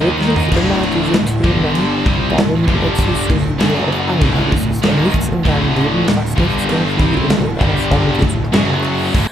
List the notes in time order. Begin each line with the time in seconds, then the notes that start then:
Already playing: D#2 D#3 A#3 D#4
0.21 snare
0.36 floor tom
0.51 D1 D2 A2 D3, kick, crash
0.83 crash
1.12 D1 D2 A2, snare, crash
1.43 G1 G2 D3 G3, kick, crash
1.75 crash
2.05 C2 C3 G3 C4, kick, crash
2.36 D1 D2 A2, snare, crash
2.68 G1 G2 D3 G3, kick, crash
2.99 kick, crash
3.28 D1 D2 A2, kick, crash
3.59 F#1 F#2 C#3 F#3, snare, crash
3.92 crash
4.21 D1 D2 A2 D3, kick, crash
4.52 D1 D2 A2, kick, crash
4.82 D#1 D#2 A#2 D#3, snare, crash
5.13 D1 D2 A2, kick, crash
5.44 D1 D2 A2 D3, kick, crash
5.76 crash
6.06 D1 D2 A2, snare, crash
6.36 G1 G2 D3 G3, kick, crash
6.69 crash
6.97 C2 C3 G3 C4, kick, crash
7.29 D1 D2 A2, snare, crash
7.60 G1 G2 D3 G3, kick, crash
7.91 kick, crash
8.22 D1 D2 A2, kick, crash
8.52 F#1 F#2 C#3 F#3, snare, crash
8.84 crash
9.14 D1 D2 A2 D3, kick, crash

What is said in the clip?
wirklich immer diese Themen, darum äh, ziehst du sie dir auch an. Also es ist ja nichts in deinem Leben, was nichts irgendwie in irgendeiner Form mit dir zu tun hat.